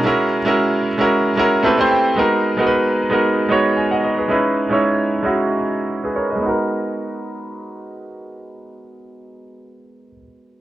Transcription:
0.03 G#3 C#4 E4 F#4 A#4
0.45 G#3 C#4 E4 F#4 A#4
0.98 G#3 C#4 E4 F#4 A#4
1.36 G#3 C#4 E4 F#4 A#4
1.63 A3 C4 E4 G4 B4 A5
1.77 A3 C4 E4 G4 C5
1.91 G5
2.16 G#3 B3 D#4 F#4 A#4
2.57 G#3 B3 D#4 F#4 A#4
2.67 B4
3.10 G#3 B3 D#4 F#4 A#4
3.48 G#3 B3 D#4 F#4 C#5
3.77 G#5
3.91 D#5 F#5
4.03 B4 D#5
4.18 G#4 B4
4.28 G#3 C#4 D#4 E4 B4
4.69 G#3 C#4 D#4 E4 C#5
5.23 G#3 C#4 D#4 E4 F#4
6.04 G#4 B4
6.16 A#4 C#5
6.30 B4 D#5
6.36 G#3 B3
6.42 D#4 F#4
6.49 A#4

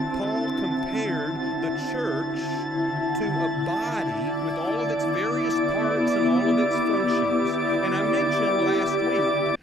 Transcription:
Already playing: D3 C4 E4 F#4 A5 A6
3.57 D5 D6
3.82 B3
4.84 G4

